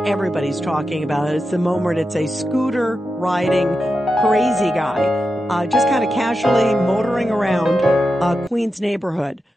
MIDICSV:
0, 0, Header, 1, 2, 480
1, 0, Start_track
1, 0, Key_signature, -5, "major"
1, 0, Tempo, 928793
1, 890, Tempo, 878477
1, 1849, Time_signature, 4, 2, 24, 8
1, 1850, Tempo, 757576
1, 3290, Tempo, 704225
1, 5144, End_track
2, 0, Start_track
2, 0, Title_t, "Grand piano"
2, 0, Program_c, 0, 0
2, 0, Note_on_c, 0, 44, 53
2, 0, Note_on_c, 0, 68, 76
2, 61, Control_c, 0, 64, 127
2, 63, Note_on_c, 0, 56, 33
2, 177, Note_on_c, 0, 61, 33
2, 179, Note_on_c, 0, 65, 35
2, 251, Note_off_c, 0, 56, 0
2, 283, Note_off_c, 0, 61, 0
2, 285, Note_off_c, 0, 65, 0
2, 298, Note_on_c, 0, 53, 38
2, 543, Note_on_c, 0, 56, 36
2, 663, Note_on_c, 0, 61, 33
2, 665, Note_on_c, 0, 65, 37
2, 681, Note_off_c, 0, 53, 0
2, 730, Note_off_c, 0, 56, 0
2, 766, Note_off_c, 0, 61, 0
2, 767, Note_off_c, 0, 65, 0
2, 782, Note_on_c, 0, 53, 39
2, 874, Note_off_c, 0, 44, 0
2, 894, Note_off_c, 0, 53, 0
2, 898, Note_on_c, 0, 44, 51
2, 900, Control_c, 0, 64, 0
2, 1011, Control_c, 0, 64, 127
2, 1015, Note_on_c, 0, 56, 36
2, 1142, Note_on_c, 0, 60, 34
2, 1144, Note_on_c, 0, 63, 38
2, 1205, Note_off_c, 0, 56, 0
2, 1245, Note_off_c, 0, 60, 0
2, 1246, Note_off_c, 0, 63, 0
2, 1253, Note_on_c, 0, 51, 38
2, 1371, Note_off_c, 0, 68, 0
2, 1493, Note_on_c, 0, 56, 31
2, 1617, Note_on_c, 0, 60, 32
2, 1618, Note_on_c, 0, 63, 35
2, 1647, Note_off_c, 0, 51, 0
2, 1692, Note_off_c, 0, 56, 0
2, 1726, Note_off_c, 0, 60, 0
2, 1727, Note_off_c, 0, 63, 0
2, 1742, Note_on_c, 0, 51, 34
2, 1822, Note_on_c, 0, 37, 55
2, 1832, Note_off_c, 0, 44, 0
2, 1843, Note_on_c, 0, 73, 85
2, 1847, Note_on_c, 0, 68, 61
2, 1848, Note_on_c, 0, 65, 65
2, 1851, Note_off_c, 0, 51, 0
2, 1861, Control_c, 0, 64, 0
2, 1963, Control_c, 0, 64, 127
2, 2049, Note_off_c, 0, 65, 0
2, 2049, Note_off_c, 0, 68, 0
2, 2054, Note_on_c, 0, 75, 68
2, 2061, Note_off_c, 0, 73, 0
2, 2080, Note_on_c, 0, 56, 43
2, 2144, Note_on_c, 0, 77, 52
2, 2161, Note_off_c, 0, 75, 0
2, 2226, Note_on_c, 0, 78, 69
2, 2229, Note_off_c, 0, 77, 0
2, 2287, Note_on_c, 0, 80, 73
2, 2290, Note_off_c, 0, 78, 0
2, 2327, Note_on_c, 0, 58, 38
2, 2339, Note_on_c, 0, 78, 68
2, 2345, Note_off_c, 0, 80, 0
2, 2392, Note_on_c, 0, 75, 68
2, 2403, Note_off_c, 0, 78, 0
2, 2456, Note_off_c, 0, 56, 0
2, 2464, Note_on_c, 0, 77, 65
2, 2470, Note_off_c, 0, 75, 0
2, 2542, Note_on_c, 0, 75, 73
2, 2548, Note_off_c, 0, 77, 0
2, 2556, Note_on_c, 0, 56, 39
2, 2558, Note_off_c, 0, 58, 0
2, 2758, Note_off_c, 0, 37, 0
2, 2792, Note_off_c, 0, 75, 0
2, 2792, Note_on_c, 0, 77, 87
2, 2794, Note_on_c, 0, 68, 68
2, 2796, Note_on_c, 0, 73, 72
2, 2801, Note_on_c, 0, 44, 49
2, 2809, Control_c, 0, 64, 0
2, 2934, Control_c, 0, 64, 127
2, 2948, Note_off_c, 0, 56, 0
2, 3050, Note_on_c, 0, 56, 42
2, 3194, Note_off_c, 0, 44, 0
2, 3261, Note_off_c, 0, 68, 0
2, 3262, Note_off_c, 0, 73, 0
2, 3276, Note_on_c, 0, 80, 92
2, 3278, Note_off_c, 0, 77, 0
2, 3287, Note_on_c, 0, 73, 70
2, 3287, Note_on_c, 0, 77, 70
2, 3288, Note_on_c, 0, 58, 40
2, 3442, Note_off_c, 0, 56, 0
2, 3530, Note_on_c, 0, 56, 41
2, 3538, Note_off_c, 0, 58, 0
2, 3744, Note_off_c, 0, 77, 0
2, 3747, Note_off_c, 0, 73, 0
2, 3755, Note_on_c, 0, 77, 103
2, 3761, Note_on_c, 0, 72, 83
2, 3763, Note_on_c, 0, 68, 87
2, 3769, Note_off_c, 0, 80, 0
2, 3771, Note_off_c, 0, 56, 0
2, 3772, Note_on_c, 0, 36, 66
2, 3785, Control_c, 0, 64, 0
2, 3874, Control_c, 0, 64, 127
2, 3998, Note_on_c, 0, 54, 45
2, 4244, Note_on_c, 0, 56, 45
2, 4386, Note_off_c, 0, 54, 0
2, 4453, Note_off_c, 0, 68, 0
2, 4453, Note_off_c, 0, 72, 0
2, 4463, Note_on_c, 0, 75, 78
2, 4477, Note_off_c, 0, 77, 0
2, 4483, Note_on_c, 0, 54, 48
2, 4486, Note_off_c, 0, 56, 0
2, 4588, Note_on_c, 0, 72, 90
2, 4595, Note_off_c, 0, 75, 0
2, 4698, Note_off_c, 0, 36, 0
2, 4702, Note_on_c, 0, 73, 95
2, 4708, Note_on_c, 0, 65, 72
2, 4708, Note_on_c, 0, 68, 74
2, 4717, Note_off_c, 0, 72, 0
2, 4719, Note_on_c, 0, 37, 70
2, 4725, Note_off_c, 0, 54, 0
2, 4739, Control_c, 0, 64, 0
2, 4835, Control_c, 0, 64, 127
2, 4961, Note_on_c, 0, 53, 53
2, 5144, Note_off_c, 0, 37, 0
2, 5144, Note_off_c, 0, 53, 0
2, 5144, Note_off_c, 0, 65, 0
2, 5144, Note_off_c, 0, 68, 0
2, 5144, Note_off_c, 0, 73, 0
2, 5144, End_track
0, 0, End_of_file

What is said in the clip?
Everybody's talking about it. It's the moment it's a scooter riding crazy guy, uh, just kind of casually motoring around, uh, Queens neighborhood